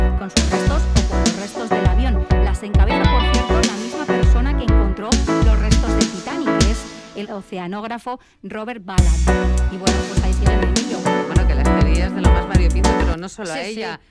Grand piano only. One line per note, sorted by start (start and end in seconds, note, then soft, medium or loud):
0.36 0.43 D4 soft
0.36 0.43 E4 medium
0.52 0.63 F#3 medium
0.52 0.64 B3 medium
0.52 0.64 D4 medium
0.52 0.64 F#4 medium
0.95 1.02 D4 soft
0.95 1.03 F#4 medium
1.11 1.23 F#3 medium
1.11 1.23 B3 medium
1.11 1.23 D4 medium
1.11 1.23 E4 medium
1.55 1.62 D4 soft
1.55 1.62 F#4 medium
1.71 1.82 F#3 medium
1.71 1.82 B3 medium
1.71 1.83 D4 medium
1.71 1.83 F#4 medium
2.14 2.21 D4 soft
2.14 2.22 F#4 medium
2.30 2.42 F#3 medium
2.30 2.42 B3 medium
2.30 2.42 D4 medium
2.30 2.42 F#4 medium
2.74 2.80 D4 soft
2.74 2.81 F#4 medium
2.89 3.01 F#3 medium
2.89 3.01 B3 medium
2.89 3.01 D4 medium
2.89 3.02 E4 medium
3.33 3.40 D4 medium
3.33 3.40 F#4 medium
3.49 3.60 F#3 medium
3.49 3.61 B3 medium
3.49 3.61 D4 medium
3.49 3.61 F#4 medium
3.93 3.99 D4 medium
3.93 4.00 F#4 medium
4.08 4.20 F#3 medium
4.08 4.20 B3 medium
4.08 4.20 D4 medium
4.08 4.21 F#4 medium
4.52 4.59 C#4 soft
4.52 4.59 E4 medium
4.68 4.79 E3 medium
4.68 4.79 A3 medium
4.68 4.80 C#4 medium
4.68 4.80 E4 medium
5.11 5.18 C#4 soft
5.11 5.19 F#4 medium
5.27 5.39 E3 medium
5.27 5.39 A3 medium
5.27 5.39 C#4 medium
5.27 5.39 E4 medium
5.71 5.77 C#4 soft
5.71 5.78 E4 medium
5.87 5.98 E3 medium
5.87 5.98 A3 medium
5.87 5.99 C#4 medium
5.87 5.99 E4 medium
6.30 6.37 C#4 medium
6.30 6.38 E4 medium
6.46 6.57 E3 medium
6.46 6.58 A3 medium
6.46 6.58 C#4 medium
6.46 6.58 E4 medium
9.27 9.40 F#3 medium
9.27 9.40 B3 medium
9.27 9.41 D4 medium
9.27 9.41 F#4 medium
9.86 9.99 F#3 medium
9.86 10.00 B3 medium
9.86 10.00 D4 medium
9.86 10.00 F#4 medium
10.46 10.59 F#3 medium
10.46 10.59 B3 medium
10.46 10.59 D4 medium
10.46 10.60 F#4 loud
11.05 11.18 F#3 medium
11.05 11.18 B3 medium
11.05 11.19 D4 medium
11.05 11.19 A4 loud
11.65 11.78 F#3 medium
11.65 11.78 B3 medium
11.65 11.78 D4 medium
11.65 11.78 E4 medium
12.24 12.37 F#3 medium
12.24 12.37 B3 medium
12.24 12.38 D4 medium
12.24 12.38 A4 loud
12.84 12.97 F#3 medium
12.84 12.97 B3 medium
12.84 12.97 D4 medium
12.84 12.97 A4 medium